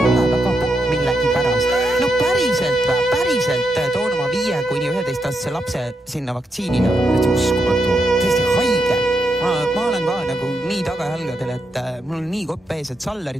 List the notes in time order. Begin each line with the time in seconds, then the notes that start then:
0.00 B1 D#4 F#4 B4
0.05 B4
6.66 B1 B4
6.78 F#2
6.88 F#3
6.98 B3
7.08 D#4
7.18 F#4